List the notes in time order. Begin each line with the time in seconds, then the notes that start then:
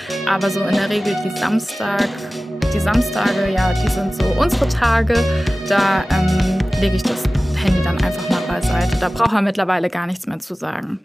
0.08 D#3 A#3 F#4 C#5 D#5, closed hi-hat
0.41 D#5, closed hi-hat
0.73 snare, closed hi-hat
0.92 snare
1.03 D#3 A#3 F#4 D#5 F#5, closed hi-hat
1.36 closed hi-hat
1.67 D#5, closed hi-hat
1.85 D#3 A#3 F#4 D#5
1.99 D#3 A#3 F#4 D#5, snare, closed hi-hat
2.18 closed hi-hat
2.31 D#3 A#3 F#4 D#5, closed hi-hat
2.62 D#2 D#3 A#3 F#4 C#5 D#5, kick, closed hi-hat
2.93 D#5, kick, closed hi-hat
3.13 closed hi-hat
3.25 snare, closed hi-hat
3.45 muted fingered electric bass stroke
3.56 A#1 D#3 A#3 F#4 D#5 F#5, closed hi-hat
3.75 closed hi-hat
3.87 kick, closed hi-hat
4.08 muted fingered electric bass stroke
4.20 G#1 D#5, kick, closed hi-hat
4.51 A#1, snare, closed hi-hat
4.84 D2, closed hi-hat
5.14 D#2 D#3 A#3 F#4 C#5 D#5, closed hi-hat
5.46 D#5, kick, closed hi-hat
5.66 closed hi-hat
5.78 snare, closed hi-hat
5.97 muted fingered electric bass stroke
6.10 D#2 D#3 A#3 F#4 D#5 F#5, closed hi-hat
6.28 closed hi-hat
6.40 kick, closed hi-hat
6.60 muted fingered electric bass stroke, kick
6.72 A#1 D#5, kick, closed hi-hat
6.91 D#3 A#3 F#4 D#5
7.04 D#3 A#3 F#4 D#5, snare, closed hi-hat
7.25 kick
7.35 D2 D#3 A#3 F#4 D#5, kick, open hi-hat
7.68 D#2 D#3 A#3 F#4 C#5 D#5, kick, closed hi-hat
7.99 D#5, kick, closed hi-hat
8.18 closed hi-hat
8.30 snare, closed hi-hat
8.50 muted fingered electric bass stroke
8.61 A#1 D#3 A#3 F#4 D#5 F#5, closed hi-hat
8.81 closed hi-hat
8.92 kick, closed hi-hat
9.13 muted fingered electric bass stroke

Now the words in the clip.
Aber so in der Regel die Samstag, die Samstage, ja, die sind so unsere Tage. Da ähm, lege ich das Handy dann einfach mal beiseite. Da braucht er mittlerweile gar nichts mehr zu sagen.